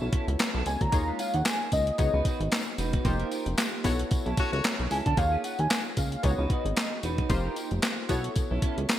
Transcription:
Already playing: analog polysynth B3 E4 F#4 A4 C#5
0.01 analog synth bass B1, clean electric guitar C#4 E4 A4
0.12 clean electric guitar C#4 E4 A4, kick, closed hi-hat
0.27 analog synth bass C#2, muted clean electric guitar stroke, closed hi-hat
0.39 muted clean electric guitar stroke, snare, clap, closed hi-hat, tambourine
0.54 analog synth bass B1, clean electric guitar C#4 E4 A4
0.66 analog synth bass C#2, soft synth lead G#5, muted clean electric guitar stroke, closed hi-hat, tambourine
0.81 analog synth bass D2, soft synth lead A#5, muted clean electric guitar stroke, kick, closed hi-hat
0.92 analog synth bass D#2, analog polysynth A#3 D#4 F4 G#4 C#5, kick, closed hi-hat, tambourine
1.07 clean electric guitar G#3 C#4 F4
1.19 clean electric guitar G#3 C#4 F4, soft synth lead F5, closed hi-hat, tambourine
1.34 analog synth bass D#2, soft synth lead F#5, muted clean electric guitar stroke, closed hi-hat
1.45 soft synth lead G#5, snare, clap, closed hi-hat, tambourine
1.60 muted clean electric guitar stroke
1.72 analog synth bass C#2, soft synth lead D#5, kick, closed hi-hat, tambourine
1.87 muted clean electric guitar stroke, closed hi-hat
1.98 analog synth bass C#2, analog polysynth B3 D#4 F#4 G#4 C#5, muted clean electric guitar stroke, kick, closed hi-hat, tambourine
2.13 analog synth bass C#2, clean electric guitar D#4 F#4 B4
2.25 clean electric guitar D#4 F#4 B4, kick, closed hi-hat, tambourine
2.40 analog synth bass G#1, muted clean electric guitar stroke, closed hi-hat
2.52 snare, clap, closed hi-hat, tambourine
2.67 muted clean electric guitar stroke
2.78 analog synth bass E1, clean electric guitar D#4 F#4 B4, closed hi-hat, tambourine
2.93 clean electric guitar D#4 F#4 B4, kick, closed hi-hat
3.05 analog synth bass F1, analog polysynth A#3 D#4 F4 G4 C5, muted clean electric guitar stroke, kick, closed hi-hat, tambourine
3.20 clean electric guitar D#4 G4 A#4, closed hi-hat
3.31 clean electric guitar D#4 G4 A#4, closed hi-hat, tambourine
3.46 analog synth bass F1, muted clean electric guitar stroke, closed hi-hat
3.58 muted clean electric guitar stroke, snare, clap, closed hi-hat, tambourine
3.73 muted clean electric guitar stroke
3.84 analog synth bass B1, analog polysynth B3 E4 F#4 A4 C#5, kick, open hi-hat, tambourine
3.99 muted clean electric guitar stroke, closed hi-hat
4.11 muted clean electric guitar stroke, kick, closed hi-hat, tambourine
4.26 analog synth bass B1, clean electric guitar C#4 E4 A4, closed hi-hat
4.37 horn section A3 F#4 C#5, clean electric guitar C#4 E4 A4, kick, closed hi-hat, tambourine
4.52 analog synth bass C#2, horn section A3 F#4 C#5, muted clean electric guitar stroke, closed hi-hat
4.64 muted clean electric guitar stroke, snare, clap, closed hi-hat, tambourine
4.79 analog synth bass B1, muted clean electric guitar stroke, closed hi-hat
4.91 analog synth bass C#2, clean electric guitar C#4 E4 A4, soft synth lead G#5, open hi-hat, tambourine
5.05 analog synth bass D2, clean electric guitar C#4 E4 A4, soft synth lead A5, kick, closed hi-hat
5.17 analog synth bass D#2, analog polysynth A#3 D#4 F4 G#4 C#5, soft synth lead F5, muted clean electric guitar stroke, kick, closed hi-hat, tambourine
5.32 clean electric guitar C#4 F4 G#4
5.43 clean electric guitar C#4 F4 G#4, soft synth lead F#5, closed hi-hat, tambourine
5.58 analog synth bass D#2, soft synth lead G#5, muted clean electric guitar stroke, closed hi-hat
5.70 soft synth lead G#5, snare, clap, closed hi-hat, tambourine
5.85 muted clean electric guitar stroke
5.97 analog synth bass C#2, soft synth lead F5, kick, closed hi-hat, tambourine
6.12 soft synth lead F5, muted clean electric guitar stroke, closed hi-hat
6.23 analog synth bass C#2, analog polysynth B3 D#4 F4 G#4 C#5, soft synth lead C#5, muted clean electric guitar stroke, kick, closed hi-hat, tambourine
6.30 analog polysynth F#4
6.38 analog synth bass C#2, clean electric guitar D#4 F#4 B4
6.50 clean electric guitar D#4 F#4 B4, soft synth lead D#5, kick, closed hi-hat
6.65 analog synth bass G#1, muted clean electric guitar stroke, closed hi-hat
6.77 snare, clap, closed hi-hat, tambourine
6.92 muted clean electric guitar stroke
7.03 analog synth bass E1, clean electric guitar D#4 F#4 B4, closed hi-hat, tambourine
7.18 clean electric guitar D#4 F#4 B4, kick, closed hi-hat
7.29 analog synth bass F1, analog polysynth A#3 D#4 F4 G4 C5, muted clean electric guitar stroke, kick, closed hi-hat, tambourine
7.44 clean electric guitar D#4 G4 A#4
7.56 clean electric guitar D#4 G4 A#4, closed hi-hat, tambourine
7.71 analog synth bass F1, muted clean electric guitar stroke, closed hi-hat
7.82 snare, clap, closed hi-hat, tambourine
7.98 muted clean electric guitar stroke
8.09 analog synth bass B1, analog polysynth B3 E4 F#4 A4 C#5, kick, closed hi-hat, tambourine
8.24 muted clean electric guitar stroke, closed hi-hat
8.36 muted clean electric guitar stroke, kick, closed hi-hat, tambourine
8.50 analog synth bass B1, clean electric guitar C#4 E4 A4
8.62 clean electric guitar C#4 E4 A4, kick, closed hi-hat
8.77 analog synth bass C#2, muted clean electric guitar stroke, closed hi-hat
8.89 muted clean electric guitar stroke, snare, clap, closed hi-hat, tambourine

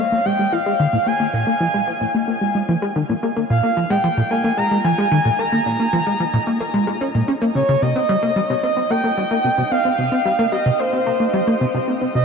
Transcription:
Already playing: ambient pad A#3 D#4 F4 C#5, synth texture D#4 D#5
0.00 soft synth lead F5
0.12 analog synth bass A#3
0.25 analog synth bass G#3, soft synth lead G5
0.39 analog synth bass G#3
0.52 analog synth bass F3, soft synth lead F5
0.66 analog synth bass G#3
0.80 analog synth bass D#3
0.93 analog synth bass A#2
1.06 analog synth bass A#3, soft synth lead G#5
1.20 analog synth bass A#3
1.33 analog synth bass A#2, soft synth lead G#5
1.47 analog synth bass A#3
1.60 analog synth bass F3
1.74 analog synth bass G#3
1.87 analog synth bass F3
2.01 analog synth bass A#2
2.14 analog synth bass A#3
2.28 analog synth bass A#3
2.41 analog synth bass G#3
2.55 analog synth bass G#3
2.69 analog synth bass F3
2.82 analog synth bass G#3
2.96 analog synth bass D#3
3.09 analog synth bass A#2
3.22 analog synth bass A#3, ambient pad D#5
3.36 analog synth bass A#3
3.50 analog synth bass A#2, soft synth lead F5
3.63 analog synth bass A#3
3.77 analog synth bass F3
3.90 analog synth bass G#3, soft synth lead G5
4.04 analog synth bass F3
4.17 analog synth bass A#2
4.31 analog synth bass A#3, soft synth lead G#5
4.44 analog synth bass A#3
4.57 analog synth bass G#3, soft synth lead A#5
4.71 analog synth bass G#3
4.84 analog synth bass F3, soft synth lead G#5
4.98 analog synth bass G#3
5.11 analog synth bass D#3
5.25 analog synth bass A#2
5.39 analog synth bass A#3, soft synth lead A#5
5.52 analog synth bass A#3
5.66 analog synth bass A#2, soft synth lead A#5
5.80 analog synth bass A#3
5.93 analog synth bass F3
6.07 analog synth bass G#3
6.20 analog synth bass F3
6.33 analog synth bass A#2
6.47 analog synth bass A#3
6.60 analog synth bass A#3
6.74 analog synth bass G#3
6.87 analog synth bass G#3
7.01 analog synth bass C#4
7.15 analog synth bass A#2
7.28 analog synth bass C#4
7.42 analog synth bass A#3
7.55 analog synth bass C#3, soft synth lead C#5
7.69 analog synth bass C#3
7.82 analog synth bass C3, ambient pad C4, soft synth lead D#5
7.96 analog synth bass C4
8.09 analog synth bass G3
8.14 ambient pad G4
8.23 analog synth bass A#3
8.36 analog synth bass G3
8.50 analog synth bass C3
8.63 analog synth bass C4, soft synth lead D#5
8.77 analog synth bass C4
8.90 analog synth bass A#3, soft synth lead G5
9.04 analog synth bass A#3
9.17 analog synth bass G3
9.31 analog synth bass A#3
9.44 analog synth bass C3
9.58 analog synth bass C3
9.71 analog synth bass C4, soft synth lead F5
9.85 analog synth bass C4
9.98 analog synth bass C3
10.12 analog synth bass C4
10.25 analog synth bass G3
10.39 analog synth bass A#3
10.52 analog synth bass G3, soft synth lead D#5
10.66 analog synth bass C3
10.79 analog synth bass C4, soft synth lead C5
10.93 analog synth bass C4
11.06 analog synth bass A#3
11.20 analog synth bass A#3
11.34 analog synth bass G3
11.47 analog synth bass A#3
11.61 analog synth bass C3
11.74 analog synth bass C3
11.88 analog synth bass C4
12.01 analog synth bass C4
12.15 analog synth bass C3, soft synth lead D#5

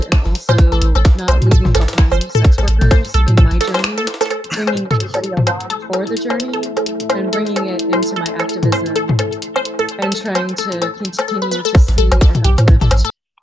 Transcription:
0.02 closed hi-hat
0.12 synth arpeggio sound A4, finger snap, kick, snare, closed hi-hat, low woodblock
0.25 sub bass G1, snare
0.35 closed hi-hat
0.49 sub bass A2, synth arpeggio sound C5, closed hi-hat, low woodblock
0.58 kick, closed hi-hat
0.72 sub bass A1, synth arpeggio sound A4, snare, closed hi-hat
0.82 sub bass A1, closed hi-hat
0.95 sub bass A1, synth arpeggio sound A4, closed hi-hat, low woodblock
1.05 kick, snare, closed hi-hat
1.19 closed hi-hat
1.28 sub bass B1, synth arpeggio sound C5, closed hi-hat, low woodblock
1.42 sub bass A2, closed hi-hat
1.51 synth arpeggio sound A4, kick, closed hi-hat
1.65 sub bass A1, snare, mid tom
1.75 sub bass A1, synth arpeggio sound A4, snare, closed hi-hat, low woodblock
1.81 snare, closed hi-hat
1.88 snare, closed hi-hat
1.93 snare, closed hi-hat
1.98 finger snap, kick, snare, closed hi-hat
2.11 sub bass G1, synth arpeggio sound C5, closed hi-hat, low woodblock
2.21 closed hi-hat
2.35 sub bass A2, synth arpeggio sound A4, closed hi-hat
2.44 kick, closed hi-hat
2.58 sub bass A1, synth arpeggio sound A4, snare, closed hi-hat, low woodblock
2.68 sub bass A1, closed hi-hat
2.81 sub bass A1, snare, closed hi-hat, mid tom
2.91 synth arpeggio sound C5, kick, snare, closed hi-hat, low woodblock
3.05 closed hi-hat
3.14 sub bass B1, synth arpeggio sound A4, closed hi-hat
3.28 sub bass A2, closed hi-hat
3.37 synth arpeggio sound A4, kick, closed hi-hat, low woodblock
3.51 sub bass A1, closed hi-hat
3.61 synth arpeggio sound A4, snare, closed hi-hat
3.68 snare, closed hi-hat
3.74 synth arpeggio sound C5, snare, closed hi-hat, low woodblock
3.79 snare, closed hi-hat
3.84 finger snap, snare, closed hi-hat
3.98 synth arpeggio sound A4, snare, closed hi-hat
4.07 snare, closed hi-hat
4.14 snare, closed hi-hat
4.21 synth arpeggio sound A4, snare, closed hi-hat, low woodblock
4.26 snare, closed hi-hat
4.30 ambient pad E4, synth arpeggio sound A4, closed hi-hat, low woodblock
4.44 sub bass A1, closed hi-hat
4.49 ambient pad A4
4.54 sub bass A1, closed hi-hat
4.67 sub bass A1, synth arpeggio sound C5, closed hi-hat, low woodblock
4.77 closed hi-hat
4.89 synth arpeggio sound A4, ambient pad E5, closed hi-hat, mid tom
5.00 sub bass B1, closed hi-hat
5.14 sub bass A2, synth arpeggio sound A4, closed hi-hat, low woodblock
5.24 closed hi-hat
5.37 sub bass A1, mid tom
5.47 sub bass A1, synth arpeggio sound C5, ambient pad A5, closed hi-hat, low woodblock
5.60 closed hi-hat
5.70 synth arpeggio sound A4, closed hi-hat
5.84 sub bass G1
5.93 synth arpeggio sound A4, closed hi-hat, low woodblock
6.07 sub bass A2, closed hi-hat
6.17 closed hi-hat
6.30 sub bass A1, synth arpeggio sound C5, closed hi-hat, low woodblock
6.40 sub bass A1, closed hi-hat
6.53 sub bass A1, synth arpeggio sound A4, closed hi-hat
6.63 closed hi-hat
6.77 synth arpeggio sound A4, closed hi-hat, low woodblock
6.86 sub bass B1, closed hi-hat
7.00 sub bass A2, closed hi-hat
7.10 synth arpeggio sound C5, closed hi-hat, low woodblock
7.23 sub bass A1
7.33 sub bass A1, synth arpeggio sound A4, closed hi-hat
7.47 closed hi-hat
7.56 synth arpeggio sound A4, closed hi-hat, low woodblock
7.70 sub bass G1
7.79 closed hi-hat
7.93 sub bass A2, synth arpeggio sound C5, closed hi-hat, low woodblock
8.03 closed hi-hat
8.16 sub bass A1, synth arpeggio sound A4, closed hi-hat
8.26 sub bass A1, closed hi-hat
8.39 sub bass A1, synth arpeggio sound A4, closed hi-hat, low woodblock
8.49 closed hi-hat
8.63 closed hi-hat, mid tom
8.72 sub bass B1, synth arpeggio sound C5, closed hi-hat, low woodblock
8.86 sub bass A2, closed hi-hat
8.96 synth arpeggio sound A4, closed hi-hat
9.09 sub bass A1, mid tom
9.19 sub bass A1, synth arpeggio sound A4, closed hi-hat, low woodblock
9.33 closed hi-hat
9.42 closed hi-hat
9.56 sub bass G1, synth arpeggio sound C5, low woodblock
9.65 closed hi-hat
9.79 sub bass A2, synth arpeggio sound A4, closed hi-hat
9.89 closed hi-hat
10.02 sub bass A1, synth arpeggio sound A4, closed hi-hat, low woodblock
10.12 sub bass A1, closed hi-hat
10.26 sub bass A1, closed hi-hat
10.35 synth arpeggio sound C5, closed hi-hat, low woodblock
10.49 closed hi-hat
10.58 sub bass B1, synth arpeggio sound A4, closed hi-hat
10.72 sub bass A2, closed hi-hat
10.82 synth arpeggio sound A4, closed hi-hat, low woodblock
10.95 sub bass A1
11.05 sub bass A1, closed hi-hat
11.19 synth arpeggio sound A4, closed hi-hat, low woodblock
11.28 synth arpeggio sound A4
11.42 synth arpeggio sound B4
11.51 synth arpeggio sound B4
11.65 synth arpeggio sound A4
11.75 kick, closed hi-hat, low woodblock
11.88 sub bass A1, snare, closed hi-hat
11.98 sub bass A1, synth arpeggio sound A4, closed hi-hat
12.12 sub bass A1, closed hi-hat, low woodblock
12.21 synth arpeggio sound A4, kick, snare, closed hi-hat
12.35 closed hi-hat, mid tom
12.44 sub bass B1, synth arpeggio sound G4, closed hi-hat
12.58 sub bass A2, closed hi-hat, low woodblock
12.68 kick, closed hi-hat
12.81 sub bass A1, synth arpeggio sound A4, snare, closed hi-hat, mid tom
12.91 sub bass A1, snare, closed hi-hat, low woodblock
13.05 synth arpeggio sound A4, closed hi-hat

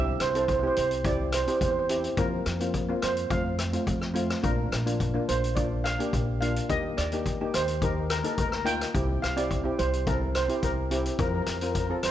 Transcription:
Already playing: upright bass C2, steel pan C4 E4 G4 E5
0.20 upright bass C2, steel pan C5, cross-stick, closed hi-hat
0.30 steel pan C5
0.35 steel pan C4 E4 A4 C5, closed hi-hat
0.44 steel pan C5
0.48 kick, closed hi-hat
0.53 steel pan C5
0.59 steel pan C4 E4 C5
0.63 steel pan G4 C5
0.76 upright bass C2, steel pan C5, closed hi-hat
0.91 closed hi-hat
1.04 steel pan C4 E4 G4 D5, kick, closed hi-hat
1.32 steel pan C5, cross-stick, closed hi-hat
1.42 steel pan C5
1.47 steel pan C4 E4 G4 C5, closed hi-hat
1.57 steel pan C5
1.61 upright bass E2, steel pan C5, kick, closed hi-hat
1.71 steel pan C5
1.79 steel pan C5
1.89 steel pan C4 E4 G4, closed hi-hat
2.04 closed hi-hat
2.17 upright bass F2, steel pan A#3 C4 F4 A#4, kick, closed hi-hat
2.46 upright bass F2, cross-stick, closed hi-hat
2.60 steel pan A#3 C4 F4, closed hi-hat
2.74 kick, closed hi-hat
2.88 steel pan A#3 C4 F4
3.02 upright bass F2, steel pan C5, cross-stick, closed hi-hat
3.17 closed hi-hat
3.30 upright bass F2, steel pan A3 C4 F4 F5, kick, closed hi-hat
3.59 cross-stick, closed hi-hat
3.73 steel pan A3 C4 F4, closed hi-hat
3.87 upright bass F2, kick, closed hi-hat
4.01 cross-stick
4.14 steel pan A3 C4 F4, closed hi-hat
4.30 cross-stick, closed hi-hat
4.43 upright bass A#1, steel pan A#3 D4 F4 A#4, kick, closed hi-hat
4.72 upright bass A#1, cross-stick, closed hi-hat
4.86 steel pan A#3 D4 F4, closed hi-hat
5.00 kick, closed hi-hat
5.14 steel pan A#3 D4 F4
5.29 upright bass A#1, steel pan C5, closed hi-hat
5.44 closed hi-hat
5.55 steel pan A#3 D4 F4 D5, kick, closed hi-hat
5.84 steel pan F5, cross-stick, closed hi-hat
5.99 steel pan A#3 D4 G4, closed hi-hat
6.13 upright bass A#1, kick, closed hi-hat
6.41 steel pan A#3 D4 F4 F5, closed hi-hat
6.56 closed hi-hat
6.69 upright bass D#2, steel pan A#3 D#4 G4 D#5, kick, closed hi-hat
6.97 upright bass D#2, steel pan D5, cross-stick, closed hi-hat
7.12 steel pan A#3 D#4 G4, closed hi-hat
7.26 kick, closed hi-hat
7.41 steel pan A#3 D#4 G4
7.54 upright bass D#2, steel pan C5, cross-stick, closed hi-hat
7.68 closed hi-hat
7.82 steel pan A#3 D#4 G4 A#4, kick, closed hi-hat
8.10 steel pan A#4, cross-stick, closed hi-hat
8.19 steel pan A#4
8.24 steel pan A#3 D#4 A4 A#4, closed hi-hat
8.33 steel pan A#4
8.38 upright bass D2, steel pan A#4, kick, closed hi-hat
8.49 steel pan A#4, cross-stick
8.56 steel pan A#4
8.65 steel pan A#3 D#4 F4 G5, closed hi-hat
8.81 cross-stick, closed hi-hat
8.94 upright bass C2, steel pan C4 E4 G4, kick, closed hi-hat
9.22 upright bass C2, steel pan F5, cross-stick, closed hi-hat
9.36 steel pan C4 E4 G4 D5, closed hi-hat
9.51 kick, closed hi-hat
9.64 steel pan C4 E4 G4
9.79 upright bass C2, steel pan C5, closed hi-hat
9.93 closed hi-hat
10.07 steel pan C4 E4 A4 A#4, kick, closed hi-hat
10.35 steel pan C5, cross-stick, closed hi-hat
10.48 steel pan C4 E4 G4, closed hi-hat
10.63 upright bass C2, steel pan A#4, kick, closed hi-hat
10.91 steel pan C4 E4 G4, closed hi-hat
11.06 closed hi-hat
11.19 upright bass F2, steel pan C4 F4 A#4, kick, closed hi-hat
11.28 steel pan A#4
11.34 steel pan A#4
11.42 steel pan A#4
11.46 upright bass F2, steel pan A#4, cross-stick, closed hi-hat
11.57 steel pan A#4
11.61 steel pan C4 F4 A#4, closed hi-hat
11.72 steel pan A#4, kick, closed hi-hat
11.80 steel pan A#4
11.87 steel pan C4 F4 A4 A#4
12.03 upright bass F2, steel pan C5, cross-stick, closed hi-hat

